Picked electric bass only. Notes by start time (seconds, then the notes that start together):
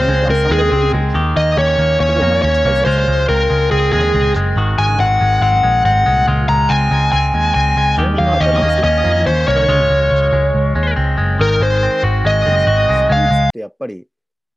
0.08 C#2
0.28 C#2
0.50 D#2
0.72 C#2
0.93 C#2
1.15 D#2
1.36 D#2
1.57 D#2
1.78 D#2
2.01 D#2
2.22 F2
2.44 D#2
2.65 C2
2.86 C#2
3.08 C#2
3.29 C#2
3.51 C#2
3.72 C#2
3.93 D#2
4.15 C#2
4.35 F#1
4.56 G#1
4.79 G#1
4.99 G#1
5.21 G#1
5.41 G#1
5.63 A#1
5.84 G#1
6.07 C2
6.28 C#2
6.49 C#2
6.70 C#2
6.91 C#2
7.13 C#2
7.34 D#2
7.56 C#2
7.76 C#2
7.98 D#2
8.19 D#2
8.41 D#2
8.62 D#2
8.84 D#2
9.05 F2
9.27 D#2
9.48 C2
9.69 C#2
9.90 C#2
10.12 C#2
10.33 C#2
10.55 C#2
10.75 D#2
10.98 C#2
11.18 F#1
11.40 G#1
11.60 G#1
12.03 G#1
12.25 G#1
12.46 F#1
12.67 G#1
12.89 C2
13.10 C#2
13.31 C#2